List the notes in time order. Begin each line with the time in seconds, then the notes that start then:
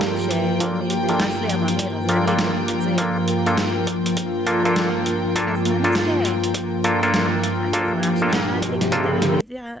Already playing: G2 F3 A#3 D4 F4 G4 A4 A#4 G5
0.01 snare, closed hi-hat
0.31 closed hi-hat
0.60 A#3 D4 F4 A4, kick, closed hi-hat
0.90 closed hi-hat
1.09 A#3 D4 F4 A4, closed hi-hat
1.20 snare, closed hi-hat
1.49 closed hi-hat
1.68 closed hi-hat
1.79 kick, closed hi-hat
2.09 A#3 D4 F4 A4, closed hi-hat
2.27 A#3 D4 F4 A4, closed hi-hat
2.39 snare, closed hi-hat
2.68 closed hi-hat
2.98 A#3 D4 F4 A4, kick, closed hi-hat
3.28 closed hi-hat
3.46 A#3 D4 F4 A4, closed hi-hat
3.57 snare, closed hi-hat
3.87 kick, closed hi-hat
4.06 closed hi-hat
4.17 kick, closed hi-hat
4.46 A#3 D4 F4 A4, closed hi-hat
4.65 A#3 D4 F4 A4, closed hi-hat
4.76 snare, closed hi-hat
5.06 closed hi-hat
5.36 A#3 D4 F4 A4, kick, closed hi-hat
5.65 closed hi-hat
5.84 A#3 D4 F4 A4, closed hi-hat
5.95 snare, closed hi-hat
6.25 closed hi-hat
6.44 closed hi-hat
6.54 kick, closed hi-hat
6.84 A#3 D4 F4 A4, closed hi-hat
7.03 A#3 D4 F4 A4, closed hi-hat
7.14 snare, closed hi-hat
7.43 closed hi-hat
7.73 A#3 D4 F4 G4 A4, kick, closed hi-hat, riser
8.03 closed hi-hat
8.22 A#3 D4 F4 A4
8.33 snare, closed hi-hat
8.62 kick, closed hi-hat
8.81 snare, closed hi-hat
8.92 A#3 D4 F4 A4, kick, closed hi-hat
9.22 snare, closed hi-hat